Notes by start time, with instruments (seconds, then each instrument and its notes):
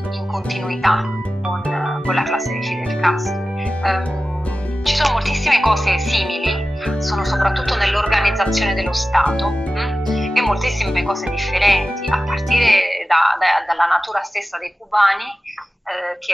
Already playing: pedal steel guitar G4 B4 D5 G5
0.04 fingered electric bass G2, steel-string acoustic guitar G2, upright piano G4 B4 D5
0.44 fingered electric bass B2, steel-string acoustic guitar D3 G3 B3 G4, upright piano G4 B4 D5
0.65 steel-string acoustic guitar B3 G4
0.85 fingered electric bass A2, steel-string acoustic guitar B2, upright piano G4 B4 D5
1.05 pedal steel guitar B5
1.25 fingered electric bass G2, steel-string acoustic guitar C3, upright piano G4 B4 D5
1.45 pedal steel guitar D6
1.65 steel-string acoustic guitar D3, fingered electric bass D3, upright piano F#4 A4 D5, pedal steel guitar G4 B4 D5 A5
1.86 pedal steel guitar F#4 D6
1.91 pedal steel guitar A4
2.04 fingered electric bass C3, steel-string acoustic guitar D3 A3 D4 F#4, upright piano F#4 A4 D5, pedal steel guitar B5
2.25 steel-string acoustic guitar D4 F#4, pedal steel guitar E5, muted fingered electric bass stroke
2.44 steel-string acoustic guitar A2, fingered electric bass B2, upright piano F#4 A4 D5, pedal steel guitar B5
2.66 pedal steel guitar A5
2.85 fingered electric bass A2, steel-string acoustic guitar D3 A3 D4 F#4, upright piano F#4 A4 D5, pedal steel guitar D5
3.05 steel-string acoustic guitar D4 F#4, pedal steel guitar A5
3.25 steel-string acoustic guitar G2, fingered electric bass G2, upright piano G4 B4 D5, pedal steel guitar G4 A4 D5 G5
3.46 pedal steel guitar G5
3.51 pedal steel guitar B4
3.65 fingered electric bass E2, steel-string acoustic guitar D3 G3 B3 G4, upright piano G4 B4 D5
3.85 steel-string acoustic guitar B3 G4
4.05 fingered electric bass D2, steel-string acoustic guitar D3, upright piano G4 B4 D5
4.45 fingered electric bass B1, steel-string acoustic guitar D3 G3 B3 G4, upright piano G4 B4 D5
4.65 steel-string acoustic guitar B3 G4
4.85 fingered electric bass G1, steel-string acoustic guitar G2, upright piano G4 B4 D5, pedal steel guitar D5 A5
5.25 steel-string acoustic guitar D3 G3 B3 G4, upright piano G4 B4 D5
5.45 steel-string acoustic guitar B3 G4, pedal steel guitar B4 G5
5.65 fingered electric bass D2, steel-string acoustic guitar D3, upright piano G4 B4 D5
5.86 pedal steel guitar B4 G5
6.05 steel-string acoustic guitar D3 G3 B3 G4, upright piano G4 B4 D5, pedal steel guitar G4 D5
6.25 steel-string acoustic guitar B3 G4
6.45 fingered electric bass D2, steel-string acoustic guitar D3, upright piano F#4 A4 D5, pedal steel guitar A4 E5
6.66 pedal steel guitar F#4 D5
6.85 fingered electric bass D2, steel-string acoustic guitar D3 A3 D4 F#4, upright piano F#4 A4 D5
7.05 pedal steel guitar F#4 D5
7.25 fingered electric bass C2, steel-string acoustic guitar C3, upright piano F#4 A4 D5
7.65 fingered electric bass B1, steel-string acoustic guitar G2, upright piano F#4 A4 D5
8.06 fingered electric bass A1, steel-string acoustic guitar A2, upright piano E4 A4 C#5, pedal steel guitar A4 E5
8.45 fingered electric bass A1, steel-string acoustic guitar E3 A3 C#4 E4, upright piano E4 A4 C#5
8.66 pedal steel guitar D5 B5
8.86 fingered electric bass B1, steel-string acoustic guitar E2, upright piano E4 A4 C#5, pedal steel guitar C#5 A5
9.25 fingered electric bass C#2, steel-string acoustic guitar E3 A3 C#4 E4, upright piano E4 A4 C#5, pedal steel guitar C#5 G5
9.46 steel-string acoustic guitar C#4 E4
9.66 fingered electric bass D2, steel-string acoustic guitar D3, upright piano F#4 A4 D5, pedal steel guitar A4 F#5
10.06 steel-string acoustic guitar D3 A3 D4 F#4, upright piano F#4 A4 D5, pedal steel guitar A4 F#5
10.46 fingered electric bass A1, steel-string acoustic guitar A2, upright piano F#4 A4 D5
10.67 upright piano E5
10.86 steel-string acoustic guitar D3 A3 D4 F#4, upright piano F#4 A4 D5 F#5
11.06 steel-string acoustic guitar D4 F#4, upright piano G5
11.26 fingered electric bass G1, steel-string acoustic guitar G2, upright piano G4 B4 D5, pedal steel guitar G4 B4 D5 G5
11.48 pedal steel guitar C5 A5
11.66 steel-string acoustic guitar D3 G3 B3 G4, upright piano G4 B4 D5, pedal steel guitar D5 B5
11.87 steel-string acoustic guitar B3 G4, pedal steel guitar B4 G5
12.06 fingered electric bass D2, steel-string acoustic guitar D3, upright piano G4 B4 D5, pedal steel guitar D5 A5
12.28 pedal steel guitar D5 B5
12.46 steel-string acoustic guitar D3 G3 B3 G4, upright piano G4 B4 D5, pedal steel guitar B4 G5
12.67 steel-string acoustic guitar B3 G4, pedal steel guitar C5 A5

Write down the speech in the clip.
in, continuità con, con, la classe di Fidel Castro. Um, ci sono moltissime cose simili, sono soprattutto nell'organizzazione dello Stato mh? Hm? e moltissime cose differenti, a partire da, da, dalla natura stessa dei cubani, eh, che